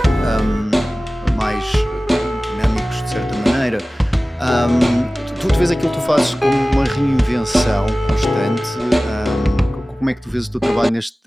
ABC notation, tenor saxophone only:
X:1
M:4/4
L:1/16
Q:"Swing 16ths" 1/4=88
K:A
V:1 name="Tenor saxophone"
z4 =F4 =G2 A2 A4 | F6 z2 E6 D2 | E2 E3 G3 A8- | A12 z2 G2 |]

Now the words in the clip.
um, mais eh, dinâmicos de certa maneira. Um, tu, tu vês aquilo que tu fazes como uma reinvenção constante. Um, como é que tu vês o teu trabalho neste?